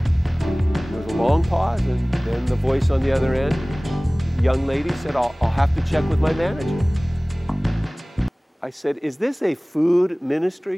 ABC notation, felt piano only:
X:1
M:4/4
L:1/8
Q:"Swing 16ths" 1/4=87
K:G
V:1 name="Felt piano"
z [E,G,DF]2 [E,G,DF] z4 | z [D,G,B,G]2 [D,G,B,G] z4 | z [D,G,B,G]2 [D,G,B,G] z4 |]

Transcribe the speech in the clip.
And there was a long pause, and then the voice on the other end, young lady, said, I'll, I'll have to check with my manager. I said, Is this a food ministry?